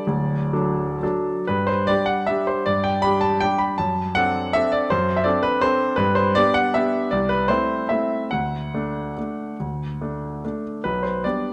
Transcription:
0.00 1.02 D5 medium
0.07 0.53 D1 medium
0.07 0.53 D2 medium
0.53 0.98 F#3 soft
0.53 0.98 D4 soft
0.53 0.98 A4 medium
1.03 1.44 F#3 soft
1.03 1.44 D4 soft
1.03 1.44 A4 soft
1.47 1.87 G2 medium
1.47 1.68 B4 medium
1.67 1.87 C5 medium
1.87 2.24 G3 soft
1.87 2.24 D4 soft
1.87 2.24 G4 soft
1.87 2.07 D5 medium
2.06 2.27 F#5 medium
2.27 2.62 G3 soft
2.27 2.62 D4 soft
2.27 2.63 G4 soft
2.27 2.46 E5 medium
2.47 2.66 C5 medium
2.66 3.02 G2 medium
2.66 2.84 D5 medium
2.84 3.03 G5 medium
3.02 3.38 G3 soft
3.02 3.38 D4 soft
3.02 3.38 G4 soft
3.02 3.21 B5 loud
3.21 3.40 A5 medium
3.41 3.75 G3 soft
3.41 3.75 D4 soft
3.41 3.76 G4 soft
3.41 3.60 G5 medium
3.58 3.78 B5 medium
3.78 4.15 F#2 medium
3.78 4.15 A5 medium
4.15 4.50 C4 soft
4.15 4.50 D4 soft
4.15 4.50 A4 medium
4.15 4.53 F#5 loud
4.53 4.87 C4 soft
4.53 4.87 D4 soft
4.53 4.88 A4 soft
4.53 4.72 E5 loud
4.72 4.90 D5 medium
4.90 5.25 F#2 medium
4.90 5.17 C5 medium
5.17 5.25 E5 medium
5.24 5.58 C4 medium
5.24 5.59 D4 soft
5.24 5.59 A4 medium
5.24 5.43 D5 medium
5.43 5.62 B4 medium
5.61 5.95 C4 medium
5.61 5.96 D4 soft
5.61 5.96 A4 medium
5.61 5.98 C5 loud
5.96 6.34 G2 medium
5.96 6.15 B4 medium
6.15 6.35 C5 medium
6.35 6.71 B3 medium
6.35 6.71 D4 medium
6.35 6.71 G4 medium
6.35 6.55 D5 loud
6.54 6.74 F#5 loud
6.74 7.09 B3 soft
6.74 7.09 D4 medium
6.74 7.09 G4 medium
6.74 7.12 E5 medium
7.11 7.48 C2 medium
7.11 7.30 D5 medium
7.29 7.49 B4 medium
7.48 7.85 A3 soft
7.48 7.86 C4 soft
7.48 7.86 E4 soft
7.48 7.89 C5 medium
7.89 8.28 A3 soft
7.89 8.29 C4 soft
7.89 8.29 E4 soft
7.89 8.32 E5 medium
8.31 8.73 D2 soft
8.31 10.64 F#5 medium
8.74 9.13 A3 soft
8.74 9.13 D4 soft
9.18 9.55 A3 soft
9.18 9.56 D4 soft
9.60 9.99 D2 soft
10.01 10.40 A3 soft
10.01 10.40 D4 soft
10.45 10.81 A3 soft
10.45 10.81 D4 soft
10.84 11.23 B1 soft
10.84 11.04 B4 medium
11.03 11.23 C5 medium
11.24 11.53 G3 soft
11.24 11.53 B3 soft
11.24 11.53 D4 soft
11.24 11.53 D5 medium

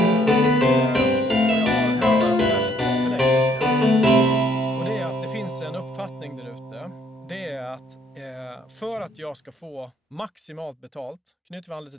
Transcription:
0.00 0.16 E3 medium
0.00 0.26 A3 medium
0.00 0.15 G4 medium
0.27 0.48 D3 medium
0.27 0.94 B3 medium
0.27 0.44 A4 loud
0.44 0.61 B4 medium
0.61 0.83 C3 medium
0.61 0.83 C5 medium
0.95 1.17 G2 medium
0.95 1.64 C4 medium
0.95 1.17 G5 medium
1.30 1.53 A2 medium
1.30 1.48 F5 medium
1.49 1.66 E5 medium
1.66 1.89 B2 medium
1.66 1.89 D4 medium
1.66 1.89 D5 medium
2.02 2.25 A2 medium
2.02 2.20 E4 medium
2.02 2.25 C5 medium
2.21 2.39 F4 medium
2.39 2.63 G2 medium
2.39 2.64 E4 medium
2.39 3.16 B4 medium
2.79 3.04 B2 medium
2.79 3.04 D4 medium
3.19 3.45 C3 medium
3.19 3.45 C4 medium
3.19 4.01 D5 medium
3.61 3.87 D3 medium
3.61 3.81 B3 medium
3.81 4.02 A3 medium
4.03 8.91 C3 medium
4.03 8.94 G3 medium
4.03 8.94 C4 medium
4.03 8.91 E4 medium
4.03 8.91 E5 medium

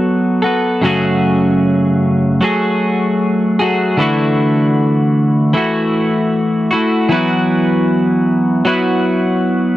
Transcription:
0.00 0.84 F#3 soft
0.00 0.43 B3 soft
0.00 0.44 F#4 medium
0.00 0.42 A4 medium
0.42 0.84 B3 soft
0.42 0.83 F#4 soft
0.42 0.82 A4 soft
0.82 2.41 F#2 medium
0.82 2.42 C#3 medium
0.82 2.40 F#3 medium
0.82 2.42 A3 medium
0.86 2.43 F#4 medium
0.86 2.43 G#4 medium
2.41 3.62 F#3 soft
2.41 3.61 A3 medium
2.41 3.60 F#4 medium
2.41 3.58 G#4 medium
3.59 3.98 F#3 soft
3.59 3.99 A3 soft
3.59 3.99 F#4 soft
3.59 3.98 G#4 soft
3.97 5.53 D3 medium
3.97 5.53 E3 medium
3.97 5.53 A3 medium
3.97 5.56 E4 medium
4.02 5.56 F#4 medium
5.53 6.74 E3 soft
5.53 6.71 A3 medium
5.53 6.72 E4 medium
5.53 6.70 F#4 medium
6.71 7.11 A3 soft
6.71 7.10 E4 soft
6.71 7.10 F#4 soft
7.09 8.65 E3 medium
7.09 8.65 F#3 medium
7.09 8.66 B3 medium
7.13 8.66 E4 medium
7.13 8.68 F#4 medium
8.65 9.76 F#3 medium
8.65 9.76 B3 medium
8.65 9.76 E4 medium
8.65 9.76 F#4 medium

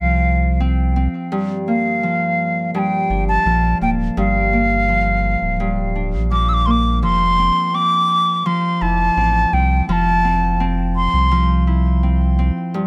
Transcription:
0.00 1.08 C2 medium
0.00 2.03 F3 medium
0.00 0.60 C4 medium
0.00 0.61 F5 medium
0.60 0.96 C4 medium
0.96 3.96 C4 medium
1.32 2.73 G2 medium
1.68 3.81 A#3 medium
1.68 2.71 F5 medium
2.03 3.46 F3 medium
2.74 4.16 G2 medium
2.74 2.80 A5 medium
2.79 3.25 G5 medium
3.10 3.39 G1 medium
3.10 5.94 D4 medium
3.29 3.78 A5 medium
3.46 3.75 A#1 medium
3.46 4.88 F3 medium
3.81 4.10 D1 medium
3.81 4.53 A#3 medium
3.81 3.90 G5 medium
4.17 5.37 G1 loud
4.17 5.59 G2 medium
4.17 6.01 F5 medium
4.53 6.67 A#3 medium
4.88 6.31 F3 medium
5.42 6.15 D1 medium
5.60 7.08 G2 medium
5.96 8.75 D4 medium
6.14 7.05 A#1 medium
6.31 7.02 F3 medium
6.31 6.50 D6 loud
6.49 6.55 E6 medium
6.54 6.67 D6 loud
6.66 9.89 A#3 medium
6.66 6.72 C6 medium
6.71 6.99 D6 loud
7.03 7.51 F1 medium
7.03 8.45 F3 medium
7.03 7.76 C6 loud
7.39 7.74 C4 medium
7.74 9.17 C4 medium
7.74 8.48 D6 loud
8.46 9.88 F3 medium
8.46 8.83 C6 medium
8.82 9.11 F1 medium
8.82 11.66 E4 medium
8.82 9.55 A5 medium
9.17 9.46 A1 medium
9.17 9.53 C4 medium
9.53 9.82 C2 medium
9.53 10.24 C4 medium
9.53 9.88 G5 medium
9.89 11.08 F1 medium
9.89 11.31 F3 medium
9.89 10.65 A5 loud
9.89 9.93 C6 medium
10.24 10.60 C4 medium
10.60 12.03 C4 medium
10.96 11.63 C6 medium
11.14 12.51 C2 medium
11.32 12.86 F3 medium
11.67 12.86 E4 medium
12.03 12.38 C4 medium
12.39 12.86 C4 medium
12.74 12.86 G2 medium

